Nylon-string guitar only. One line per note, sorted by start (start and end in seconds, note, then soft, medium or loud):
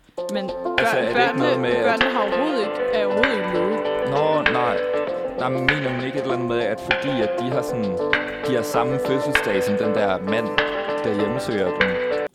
0.17 0.33 F3 medium
0.34 0.47 C4 medium
0.48 0.64 F3 medium
0.65 0.77 F4 medium
0.79 0.94 F3 medium
0.96 1.25 C4 medium
1.27 1.39 F3 medium
1.40 1.69 F4 medium
1.71 2.00 F3 medium
2.01 2.17 F3 medium
2.18 2.30 C4 medium
2.32 2.47 F3 medium
2.49 2.61 F4 medium
2.62 2.78 D3 medium
2.79 3.08 B3 medium
3.10 3.22 D3 medium
3.23 3.53 D4 medium
3.54 3.83 D3 medium
3.84 4.00 D3 medium
4.02 4.14 B3 medium
4.15 4.31 D3 medium
4.32 4.45 D4 medium
4.46 4.62 D3 medium
4.63 4.92 B3 medium
4.93 5.06 D3 medium
5.07 5.23 F3 medium
5.24 5.37 C4 medium
5.37 5.53 F3 medium
5.55 5.67 F4 medium
5.68 5.84 F3 medium
5.85 6.14 C4 medium
6.16 6.28 F3 medium
6.29 6.59 F4 medium
6.59 6.89 F3 medium
6.90 7.06 F3 medium
7.07 7.20 C4 medium
7.21 7.37 F3 medium
7.37 7.50 F4 medium
7.51 7.67 D3 medium
7.68 7.98 B3 medium
7.99 8.12 D3 medium
8.13 8.42 D4 medium
8.43 8.72 D3 medium
8.74 8.90 D3 medium
8.91 9.04 B3 medium
9.04 9.20 D3 medium
9.21 9.34 D4 medium
9.35 9.51 D3 medium
9.52 9.82 B3 medium
9.83 9.95 D3 medium
9.97 10.26 B3 medium
10.27 10.56 D3 medium
10.57 10.73 D3 medium
10.75 10.87 G3 medium
10.88 11.04 D3 medium
11.05 11.18 B3 medium
11.19 11.35 D3 medium
11.35 11.65 G3 medium
11.66 11.79 D3 medium
11.80 12.10 B3 medium
12.10 12.27 D3 medium